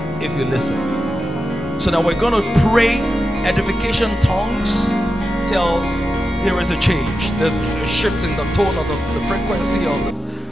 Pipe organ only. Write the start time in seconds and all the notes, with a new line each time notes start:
Already playing: D#2 D#3 F#4 C#5 F5
2.11 A#4 F5 A#5 C#6
7.06 G#5
9.55 A#5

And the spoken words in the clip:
if you listen. So now we're going to pray edification tongues till there is a change. There's a, shift in the tone or the, the frequency or the